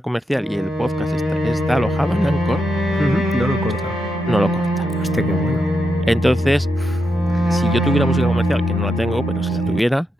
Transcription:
0.33 9.79 F2 medium
0.33 2.04 D#3 medium
0.33 9.79 F3 medium
1.12 9.79 A#3 medium
2.02 2.59 F3 medium
2.57 3.71 G3 medium
3.15 9.79 G#5 medium
3.68 4.25 F3 medium
3.68 9.79 D#4 medium
4.25 4.74 F3 medium
4.74 4.84 F3 soft
4.82 6.48 D#3 medium
7.02 8.65 F3 medium

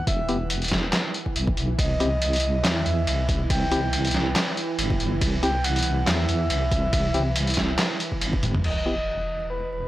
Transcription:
0.00 8.63 E3 medium
0.07 0.92 E1 loud
0.07 0.47 E5 medium
0.07 kick loud
0.07 closed hi-hat medium
0.29 0.37 B3 medium
0.29 0.37 E4 medium
0.29 0.37 G4 medium
0.29 closed hi-hat medium
0.50 closed hi-hat medium
0.62 closed hi-hat soft
0.64 closed hi-hat medium
0.68 kick medium
0.68 snare medium
0.68 closed hi-hat medium
0.93 snare loud
0.93 clap medium
0.93 closed hi-hat medium
1.14 closed hi-hat medium
1.26 kick medium
1.36 1.56 B1 medium
1.36 closed hi-hat medium
1.47 kick loud
1.57 1.77 B1 medium
1.57 closed hi-hat soft
1.79 2.63 C2 loud
1.79 2.66 D#5 loud
1.79 kick loud
1.79 closed hi-hat medium
1.79 ride medium
2.00 2.09 C4 loud
2.00 2.09 E4 medium
2.00 2.09 G4 loud
2.00 closed hi-hat medium
2.22 closed hi-hat medium
2.22 ride soft
2.33 closed hi-hat soft
2.36 closed hi-hat medium
2.40 closed hi-hat medium
2.64 2.84 E2 medium
2.64 3.29 E5 loud
2.64 snare loud
2.64 clap medium
2.64 closed hi-hat medium
2.64 ride medium
2.86 3.06 E2 loud
2.86 closed hi-hat medium
3.07 3.49 C2 loud
3.07 closed hi-hat medium
3.07 ride medium
3.29 kick loud
3.29 closed hi-hat medium
3.50 4.35 C2 loud
3.50 4.32 G5 loud
3.50 kick loud
3.50 closed hi-hat medium
3.50 ride medium
3.72 3.80 C4 medium
3.72 3.80 E4 medium
3.72 3.80 G4 medium
3.72 closed hi-hat medium
3.93 closed hi-hat medium
3.93 ride soft
4.05 closed hi-hat soft
4.07 closed hi-hat medium
4.11 snare medium
4.11 closed hi-hat medium
4.36 snare loud
4.36 clap medium
4.36 closed hi-hat medium
4.36 ride medium
4.57 closed hi-hat medium
4.79 4.98 G1 medium
4.79 closed hi-hat medium
4.79 ride soft
4.90 kick loud
5.00 5.20 G1 medium
5.00 closed hi-hat medium
5.21 6.06 C2 loud
5.21 kick loud
5.21 closed hi-hat medium
5.21 ride medium
5.43 5.52 C4 loud
5.43 5.51 E4 medium
5.43 5.51 G4 loud
5.43 5.66 G5 loud
5.43 closed hi-hat medium
5.64 6.09 F#5 loud
5.64 closed hi-hat medium
5.64 ride soft
5.76 closed hi-hat medium
5.79 closed hi-hat medium
5.83 closed hi-hat medium
6.07 6.27 E2 medium
6.07 8.22 E5 loud
6.07 snare loud
6.07 clap medium
6.07 closed hi-hat medium
6.07 ride medium
6.29 6.49 E2 loud
6.29 closed hi-hat medium
6.50 6.92 C2 loud
6.50 closed hi-hat medium
6.50 ride medium
6.71 kick loud
6.71 closed hi-hat medium
6.93 7.77 C2 loud
6.93 kick loud
6.93 closed hi-hat medium
6.93 ride medium
7.14 7.23 C4 medium
7.14 7.23 E4 medium
7.14 7.23 G4 medium
7.14 closed hi-hat medium
7.36 closed hi-hat medium
7.36 ride soft
7.47 closed hi-hat medium
7.50 closed hi-hat medium
7.54 kick medium
7.54 snare medium
7.54 closed hi-hat medium
7.79 snare loud
7.79 clap medium
7.79 closed hi-hat medium
7.79 ride medium
8.00 closed hi-hat medium
8.12 kick medium
8.21 8.41 G1 medium
8.21 closed hi-hat medium
8.21 ride medium
8.33 kick loud
8.43 8.63 G1 medium
8.43 closed hi-hat medium
8.43 high tom medium
8.55 mid tom medium
8.64 9.87 E1 medium
8.64 9.87 E3 medium
8.64 9.46 D#5 loud
8.64 crash medium
8.64 sub drop medium
8.86 8.94 B3 medium
8.86 8.94 E4 medium
8.86 8.94 G4 loud
9.50 9.70 B4 medium
9.71 9.87 B4 medium

